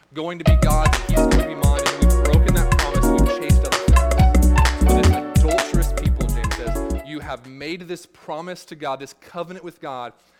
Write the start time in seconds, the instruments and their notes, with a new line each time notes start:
0.47 analog synth pad F4 F#4 A#4 C#5, violin section D#5, kick, cabasa
0.62 fm bass D#1, cross-stick, closed hi-hat, cabasa
0.70 fm bass D#1, open hi-hat, cabasa
0.86 violin section F#5, kick, closed hi-hat, cabasa, high woodblock
0.94 clap, cabasa
1.09 fm bass D#1, closed hi-hat, cabasa
1.17 tine electric piano A#3 C#4 D#4 F#4 A#4, violin section D#5, open hi-hat, cabasa
1.32 fm bass G#1, clap, closed hi-hat, cabasa
1.40 violin section D#5, cabasa
1.63 kick, open hi-hat, cabasa
1.79 violin section C#5, closed hi-hat, cabasa
1.86 clap, cabasa
2.02 fm bass A#1, closed hi-hat, cabasa
2.10 open hi-hat, cabasa
2.25 cross-stick, closed hi-hat, cabasa
2.33 kick, cabasa
2.48 fm bass D#1, cross-stick, closed hi-hat, cabasa
2.57 fm bass D#1, open hi-hat, cabasa
2.72 kick, closed hi-hat, cabasa, high woodblock
2.80 clap, cabasa
2.94 fm bass D#1, violin section C#5, closed hi-hat, cabasa
3.03 tine electric piano A#3 C#4 D#4 F#4 A#4, open hi-hat, cabasa
3.18 fm bass G#1, closed hi-hat, cabasa
3.26 violin section C#5, cabasa
3.42 cabasa
3.49 kick, open hi-hat, cabasa
3.65 closed hi-hat, cabasa
3.73 clap, cabasa
3.88 fm bass B1, kick, closed hi-hat, cabasa
3.96 analog synth pad D4 A4, violin section E5, open hi-hat, cabasa, high woodblock
4.11 cross-stick, closed hi-hat, cabasa
4.19 violin section F#5, kick, cabasa
4.35 fm bass B1, cross-stick, closed hi-hat, cabasa
4.43 fm bass B1, open hi-hat, cabasa
4.58 violin section A5, kick, closed hi-hat, cabasa, high woodblock
4.66 clap, cabasa
4.81 fm bass B1, closed hi-hat, cabasa
4.89 tine electric piano F#3 A3 B3 D4 F#4, violin section F#5, open hi-hat, cabasa
5.04 fm bass E2, clap, closed hi-hat, cabasa
5.12 violin section F#5, cabasa
5.35 kick, open hi-hat, cabasa
5.51 violin section E5, closed hi-hat, cabasa
5.59 clap, cabasa
5.74 fm bass F#1, closed hi-hat, cabasa
5.82 open hi-hat, cabasa
5.97 cross-stick, closed hi-hat, cabasa
6.05 analog synth pad E4 G#4, kick, cabasa
6.20 fm bass F#1, cross-stick, closed hi-hat, cabasa
6.29 fm bass F#1, open hi-hat, cabasa
6.44 kick, closed hi-hat, cabasa, high woodblock
6.52 clap, cabasa
6.67 fm bass F#1, violin section E5, closed hi-hat, cabasa
6.75 tine electric piano C#4 E4 F#4 A4 C#5, open hi-hat, cabasa
6.90 fm bass B1, closed hi-hat, cabasa
6.98 violin section E5, cabasa
7.14 cabasa
7.22 kick, open hi-hat, cabasa
7.37 closed hi-hat, cabasa
7.45 clap, cabasa
7.60 fm bass C#2, kick, closed hi-hat, cabasa
7.68 tine electric piano C#4 E4 F#4 A4 C#5, violin section B4, open hi-hat, cabasa, high woodblock
7.83 cross-stick, closed hi-hat, cabasa